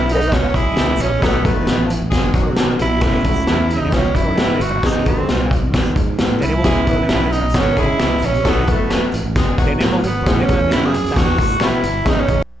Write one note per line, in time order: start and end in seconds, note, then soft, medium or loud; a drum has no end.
0.00 0.16 B1 medium
0.00 0.11 B3 medium
0.00 0.12 C#4 medium
0.00 0.12 E4 medium
0.00 0.14 E4 medium
0.00 0.12 G#4 medium
0.09 0.35 D#4 medium
0.09 closed hi-hat medium
0.21 0.31 B1 medium
0.21 closed hi-hat medium
0.32 0.52 C#2 medium
0.32 0.50 F#3 medium
0.32 0.57 C#4 medium
0.32 0.50 F#4 medium
0.32 kick medium
0.32 snare medium
0.32 closed hi-hat medium
0.54 0.74 B1 medium
0.54 0.97 G#3 medium
0.54 1.03 E4 loud
0.54 0.97 G#4 medium
0.54 kick medium
0.54 closed hi-hat medium
0.76 0.96 C#2 medium
0.76 snare loud
0.76 closed hi-hat medium
0.99 1.19 A#1 medium
0.99 1.24 C#4 medium
0.99 closed hi-hat medium
1.22 1.42 B1 medium
1.22 1.34 A3 medium
1.22 1.41 A3 medium
1.22 1.34 B3 medium
1.22 1.47 B3 medium
1.22 1.34 D#4 medium
1.22 1.34 F#4 medium
1.22 1.40 A4 loud
1.22 kick medium
1.22 snare medium
1.22 closed hi-hat medium
1.43 1.64 F#1 medium
1.43 1.92 A3 medium
1.43 1.91 A3 medium
1.43 1.92 B3 medium
1.43 1.87 B3 medium
1.43 1.92 D#4 medium
1.43 1.92 F#4 medium
1.43 1.87 B4 medium
1.43 kick medium
1.43 closed hi-hat medium
1.67 1.97 A1 medium
1.67 snare medium
1.67 closed hi-hat medium
1.90 closed hi-hat medium
2.01 2.11 A1 medium
2.11 2.32 F#1 loud
2.11 2.30 G#3 medium
2.11 2.30 G#4 loud
2.11 kick medium
2.11 snare medium
2.11 closed hi-hat loud
2.33 2.74 B2 medium
2.33 2.77 F#3 medium
2.33 2.77 F#4 medium
2.33 kick medium
2.33 closed hi-hat medium
2.56 snare loud
2.56 closed hi-hat medium
2.79 3.00 B1 medium
2.79 3.75 E4 medium
2.79 closed hi-hat medium
3.01 3.22 F#1 medium
3.01 3.14 A3 medium
3.01 3.15 C#4 medium
3.01 3.15 E4 medium
3.01 3.15 F#4 medium
3.01 kick loud
3.01 snare medium
3.01 closed hi-hat medium
3.24 3.45 C#2 medium
3.24 3.73 A3 medium
3.24 3.74 C#4 medium
3.24 3.74 E4 medium
3.24 3.74 F#4 medium
3.24 kick medium
3.24 closed hi-hat medium
3.47 3.77 E2 medium
3.47 snare medium
3.47 closed hi-hat medium
3.70 3.96 D#4 medium
3.70 closed hi-hat medium
3.81 3.91 E2 medium
3.92 4.12 C#2 medium
3.92 4.18 C#4 medium
3.92 kick medium
3.92 snare medium
3.92 closed hi-hat medium
4.15 4.35 F#2 medium
4.15 4.63 E4 medium
4.15 kick medium
4.15 closed hi-hat medium
4.37 4.57 G#2 medium
4.37 snare loud
4.37 closed hi-hat medium
4.60 4.80 G1 medium
4.60 4.88 F#4 medium
4.60 closed hi-hat medium
4.83 5.03 G#1 medium
4.83 4.96 G#3 medium
4.83 4.96 C4 medium
4.83 4.96 D#4 medium
4.83 5.08 D#4 medium
4.83 4.96 G#4 medium
4.83 kick medium
4.83 snare loud
4.83 closed hi-hat medium
5.06 5.26 D#2 medium
5.06 5.54 G#3 medium
5.06 5.54 C4 medium
5.06 5.50 C4 medium
5.06 5.54 D#4 medium
5.06 5.54 F#4 medium
5.06 kick medium
5.06 closed hi-hat medium
5.29 5.58 C2 medium
5.29 snare medium
5.29 closed hi-hat medium
5.51 kick medium
5.51 closed hi-hat medium
5.63 5.73 C2 medium
5.74 5.93 D#2 medium
5.74 kick medium
5.74 snare medium
5.74 closed hi-hat medium
5.96 6.16 G#2 medium
5.96 kick medium
5.96 closed hi-hat medium
6.18 6.39 A2 medium
6.18 snare loud
6.18 closed hi-hat medium
6.42 6.62 C2 medium
6.42 7.33 E4 medium
6.42 closed hi-hat medium
6.64 6.84 C#2 medium
6.64 6.83 G#3 medium
6.64 6.76 B3 medium
6.64 6.76 C#4 medium
6.64 6.76 E4 medium
6.64 6.82 G#4 loud
6.64 6.77 G#4 medium
6.64 kick medium
6.64 snare medium
6.64 closed hi-hat medium
6.87 7.07 G#1 medium
6.87 7.35 B3 medium
6.87 7.30 B3 medium
6.87 7.35 C#4 medium
6.87 7.35 E4 medium
6.87 7.30 B4 medium
6.87 7.35 B4 medium
6.87 kick medium
6.87 closed hi-hat medium
7.09 7.39 B1 medium
7.09 finger snap medium
7.09 snare loud
7.09 closed hi-hat medium
7.32 7.59 D#4 medium
7.32 closed hi-hat medium
7.43 7.53 B1 medium
7.54 7.74 G#1 medium
7.54 7.73 F#3 medium
7.54 7.81 C#4 medium
7.54 7.73 F#4 medium
7.54 kick medium
7.54 snare medium
7.54 closed hi-hat medium
7.76 7.97 C#3 medium
7.76 8.19 G#3 medium
7.76 8.27 E4 loud
7.76 8.19 G#4 medium
7.76 kick medium
7.76 closed hi-hat medium
7.99 8.20 C#2 medium
7.99 finger snap medium
7.99 snare loud
7.99 closed hi-hat medium
8.22 8.42 A#1 medium
8.22 8.50 C#4 medium
8.22 closed hi-hat medium
8.34 closed hi-hat soft
8.44 8.65 B1 medium
8.44 8.62 A3 medium
8.44 8.57 A3 medium
8.44 8.57 B3 medium
8.44 8.57 E4 medium
8.44 8.58 F#4 medium
8.44 8.62 A4 loud
8.44 kick medium
8.44 snare loud
8.44 closed hi-hat medium
8.49 8.70 B3 medium
8.67 8.97 F#1 medium
8.67 9.16 A3 medium
8.67 9.10 B3 medium
8.67 9.16 B3 medium
8.67 9.16 E4 medium
8.67 9.16 F#4 medium
8.67 9.10 B4 medium
8.67 kick medium
8.67 closed hi-hat medium
8.72 9.12 A3 medium
8.90 finger snap medium
8.90 snare medium
8.90 closed hi-hat medium
9.14 9.23 A1 medium
9.14 closed hi-hat medium
9.24 9.34 A1 medium
9.35 9.55 F#1 medium
9.35 9.54 G#3 medium
9.35 9.54 G#4 medium
9.35 kick medium
9.35 snare medium
9.35 closed hi-hat medium
9.58 9.78 B2 medium
9.58 10.01 F#3 medium
9.58 10.01 F#4 medium
9.58 kick medium
9.58 closed hi-hat medium
9.80 10.00 A2 medium
9.80 finger snap medium
9.80 snare loud
9.80 closed hi-hat medium
10.03 10.23 G#1 medium
10.03 10.43 B3 medium
10.03 closed hi-hat medium
10.26 10.46 A1 medium
10.26 10.38 A3 medium
10.26 10.38 C#4 medium
10.26 10.38 E4 medium
10.26 10.39 G#4 medium
10.26 kick medium
10.26 snare loud
10.26 closed hi-hat medium
10.42 10.72 C#4 medium
10.48 10.68 E2 medium
10.48 10.96 A3 medium
10.48 10.96 C#4 medium
10.48 10.96 E4 medium
10.48 10.96 G#4 medium
10.48 kick medium
10.48 closed hi-hat medium
10.71 11.00 F#2 medium
10.71 10.87 E4 medium
10.71 finger snap medium
10.71 snare medium
10.71 closed hi-hat medium
10.86 11.19 G#4 loud
10.94 closed hi-hat medium
11.05 11.14 F#2 medium
11.05 closed hi-hat medium
11.16 11.35 E2 medium
11.16 11.65 F#4 loud
11.16 kick medium
11.16 snare loud
11.16 closed hi-hat medium
11.28 snare soft
11.38 11.58 A2 medium
11.38 kick medium
11.38 closed hi-hat medium
11.60 11.80 B2 medium
11.60 12.10 E4 medium
11.60 finger snap medium
11.60 snare loud
11.60 closed hi-hat medium
11.83 12.03 G1 medium
11.83 closed hi-hat medium
12.05 12.25 G#1 medium
12.05 12.17 G#3 medium
12.05 12.17 C#4 medium
12.05 12.18 D#4 medium
12.05 12.22 D#4 medium
12.05 12.18 G#4 medium
12.05 kick loud
12.05 snare medium
12.05 closed hi-hat medium
12.20 12.43 C#4 medium
12.28 12.43 D#2 medium
12.28 12.43 G#3 medium
12.28 12.43 C#4 medium
12.28 12.43 D#4 medium
12.28 12.43 G#4 medium
12.28 kick medium
12.28 closed hi-hat medium